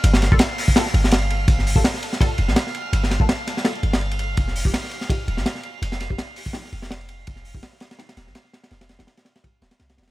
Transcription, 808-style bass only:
X:1
M:4/4
L:1/16
Q:"Swing 16ths" 1/4=166
K:Fdor
V:1 name="808-style bass" clef=bass
G,,,3 G,,, z6 G,,,6 | G,,,3 G,,, z6 F,,, B,,, z4 | G,,,3 G,,, z6 G,,,6 | F,,,3 F,,, z6 E,,, A,,, z4 |
F,,,3 F,,, z6 F,,,6 | F,,,3 F,,, z6 E,,, A,,, z4 | F,,,3 F,,, z6 E,,, z C,,2 F,,,2 |]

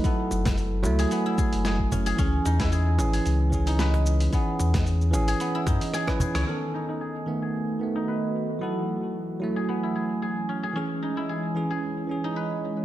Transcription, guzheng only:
X:1
M:4/4
L:1/16
Q:"Swing 16ths" 1/4=112
K:C#m
V:1 name="Guzheng"
B, z6 G B, E G z G2 C G | C z D E G z2 G z3 D B z3 | B, z6 G B, E D z G z G c | C z D D G z2 G z3 D B z3 |
B, z6 G B, E G z G2 C G | C z D E G z2 G z3 D B z3 |]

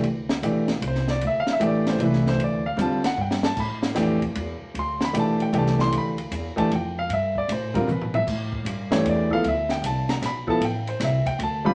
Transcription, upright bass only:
X:1
M:3/4
L:1/8
Q:"Swing" 1/4=153
K:Ddor
V:1 name="Upright bass" clef=bass
D,,2 B,,,2 C,,2 | D,, z A,,,2 C,,2 | D,,2 E,,2 G,,2 | A,,2 F,,2 E,, z |
D,,2 B,,,2 C,,2 | D,,2 E,, z F,,2 | G,,2 A,,2 B,,2 | A,,2 G,,2 E,,2 |
D,,2 C,,2 B,,,2 | A,,,2 C,, z D,,2 |]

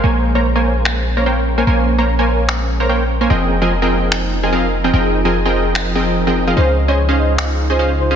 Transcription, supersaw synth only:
X:1
M:4/4
L:1/16
Q:"Swing 16ths" 1/4=147
K:Bbdor
V:1 name="Supersaw synth"
[B,Bcda]3 [B,Bcdb] z [B,Bcda]6 [B,Bcdb] [B,Bcdg] z2 [B,Bcda] | [B,Bcda]3 [B,Bcdb] z [B,Bcda]6 [B,Bcdb] [B,Bcdg] z2 [B,Bcda] | [F,CABeg]3 [F,CABea] z [F,CABeg]6 [F,CABea] [F,CABef] z2 [F,CABeg] | [F,CABeg]3 [F,CABea] z [F,CABeg]4- [F,CABeg] [F,CABeg]3 [F,CABeg]2 [F,CABef] |
[DAcef]3 [DAcea] z [DAcef]6 [DAcea] [DAcef] z2 [DAcef] |]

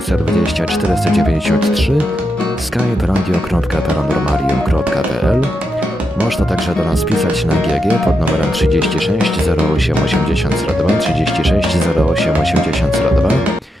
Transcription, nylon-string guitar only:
X:1
M:9/8
L:1/8
Q:3/8=106
K:Ebm
V:1 name="Nylon-string guitar"
z [A,CEA] z [A,CEA] z [A,CEA] z [A,CEA] [A,CEA] | z [G,B,EG] z [G,B,EG] z [G,B,EG] z [G,B,EG] [G,B,EG] | z [^F,=B,^D^F] z [F,B,DF] z [F,B,DF] z [F,B,DF] [F,B,DF] | z [G,B,EG] z [G,B,EG] z [G,B,EG] z [G,B,EG] [G,B,EG] |
z [G,B,EGB] z [G,B,EGB] z [G,B,EGB] z [G,B,EGB] [G,B,EGB] | z [G,B,EGB] z [G,B,EGB] z [G,B,EGB] z [G,B,EGB] [G,B,EGB] | z [F,B,DFB] z [F,B,DFB] z [F,B,DFB] z [F,B,DFB] [F,B,DFB] | z [F,B,DFB] z [F,B,DFB] z [F,B,DFB] z [F,B,DFB] [F,B,DFB] |]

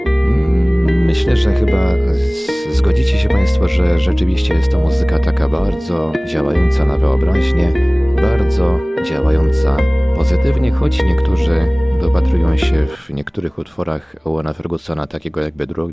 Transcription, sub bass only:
X:1
M:4/4
L:1/16
Q:"Swing 16ths" 1/4=74
K:Cm
V:1 name="Sub bass" clef=bass
C,,2 C,,4 C,,4- C,, z2 C,,3 | C,,2 C,,4 C,,4- C,, G,,, z4 | C,,2 C,,4 C,,4- C,, z2 C,,3 | C,,2 C,,4 C,,4- C,, C,,3 C,, z |]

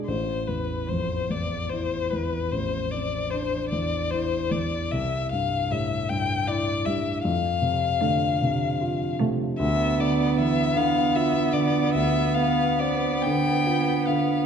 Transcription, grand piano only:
X:1
M:12/8
L:1/8
Q:3/8=50
K:Am
V:1 name="Grand piano" clef=bass
A,,, E,, F,, E,, E E,, A,,, C D E,, E E,, | C,, G,, A,, G,, E G,, F,, C, D, C, F C, | D,, D, E, D, F D, D,, B, C D, F D, |]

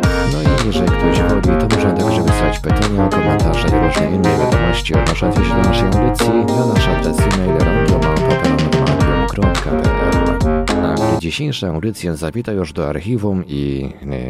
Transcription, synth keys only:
X:1
M:4/4
L:1/16
Q:1/4=107
K:Fm
V:1 name="Synth keys"
z4 [FA] [FA] [A,CEFA]3 z3 [A,CEFA]4 | z4 [GA] [GA] [A,CEGA]3 z3 [A,CEGA]4 | z4 [AB] [Ad] [B,DFAB]3 z3 [B,DFAB]2 [B,CEGB]2- | [B,CEGB]3 z [GB] [GB] [B,CEGB]3 z3 [B,CEGc]4 |
z4 [FA] [FB] [A,CEFA]3 z3 [A,CEFA]4 |]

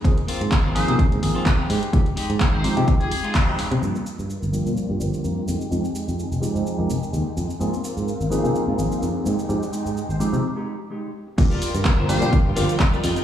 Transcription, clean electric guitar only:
X:1
M:4/4
L:1/16
Q:"Swing 16ths" 1/4=127
K:Gphr
V:1 name="Clean electric guitar"
z2 [B,CF] z2 [B,CF] z4 z [B,CF] z [B,CG] [A,EG]2- | [A,EG] z [A,EG] z2 [A,EG] z4 z [A,EF] z [A,EG]3 | [B,FG] z [B,FG]2 z2 [B,FG]2 z [B,FG] z2 [B,FB]2 [A,EG]2- | [A,EG] z [A,EG]2 z2 [A,EG]2 z [A,EB] z2 [A,EG]2 z2 |
[B,CF] z [B,CF]2 z2 [B,CE]2 z [B,CF] z2 [B,CD]2 [A,EG]2- | [A,EG] z [A,EG]2 z2 [A,EG]2 z [A,EG] z2 [A,EG]2 z2 | z [FGBd] z3 [FGBc]3 z2 [FGBf]2 z [FGBd] [FGAe]2 |]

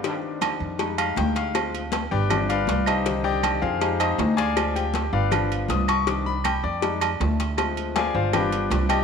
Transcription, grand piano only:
X:1
M:4/4
L:1/8
Q:1/4=159
K:Cm
V:1 name="Grand piano"
z4 z f g f- | f z2 [G=Bdg]2 [FBdf]2 [EGce]- | [EGce] [Gdeg]2 [FAcf]2 [EAce]2 [Adfa]- | [Adfa] [Gg]2 [F=Bdf]2 z e' _d' |
d' =b g d3 z2 | z2 [Adfa] [Fcdf] [G=Bdg]3 [Gdeg] |]
V:2 name="Grand piano"
[E,CD]4 [G,A,E]4 | [F,A,C] z3 [F,=B,D] z3 | [D,E,C]4 [A,EG]4 | [F,A,C] z3 [F,=B,D]3 z |
[E,CD] z3 [G,A,E] z3 | [F,A,C]4 [F,=B,D]4 |]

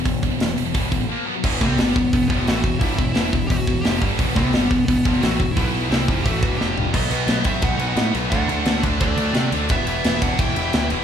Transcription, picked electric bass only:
X:1
M:4/4
L:1/8
Q:1/4=174
K:Em
V:1 name="Picked electric bass" clef=bass
E,,, E,,, E,,, E,,, E,,, A,,, z2 | E,,, C,, G,,, E,,, E,,, =F,,, A,,, E,,, | G,,, E,,, E,,, E,,, E,,, E,,, =F,,, G,,, | E,,, C,, G,,, E,,, E,,, =F,,, A,,, E,,, |
B,,,2 C,, =F,,, A,,, E,,, F,,,2 | B,,, B,,, B,,, B,,, B,,, B,,, A,, B,,, | D,, D,, D,, D,, D,, D,, C, D,, | E,,, E,,, E,,, E,,, E,,, E,,, D,, E,,, |]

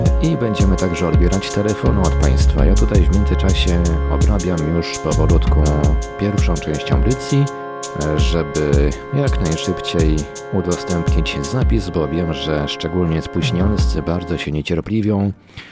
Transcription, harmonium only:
X:1
M:4/4
L:1/8
Q:1/4=83
K:Db
V:1 name="Harmonium"
[D,DFc]8- | [D,DFc]8- | [D,DFc]8- | [D,DFc]8 |
[D,DFc]8 |]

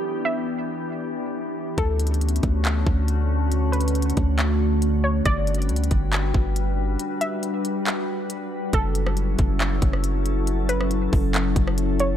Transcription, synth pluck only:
X:1
M:4/4
L:1/8
Q:1/4=138
K:F#phr
V:1 name="Synth pluck"
z e6- e | A6 z2 | z B3 z3 c | d6 z2 |
z e6- e | A6 z2 | z B3 z3 c |]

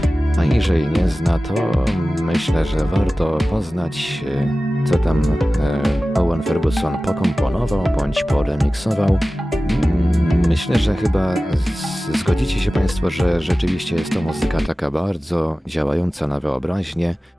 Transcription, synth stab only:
X:1
M:4/4
L:1/16
Q:"Swing 16ths" 1/4=98
K:F#phr
V:1 name="Synth stab"
[DEF]3 [DEF] z2 [DEF] z3 [DEF] z4 z | [CFA]3 [CFA] z2 [CFA] z8 z | [CGA]3 [CGA] z2 [CGA] z3 [CGA] z4 z | [DEG]3 [DEG] z2 [DEG] z6 z [DEG]2 |
[DEF]3 [DEF] z2 [DEF] z3 [DEF] z4 z | [CFA]3 [CFA] z2 [CFA] z6 z [CFA]2 |]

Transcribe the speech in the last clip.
a jeżeli nie zna, to myślę, że warto poznać, e, co tam e, Owen Ferguson pokomponował bądź poremiksował. Myślę, że chyba zgodzicie się Państwo, że rzeczywiście jest to muzyka taka bardzo działająca na wyobraźnię,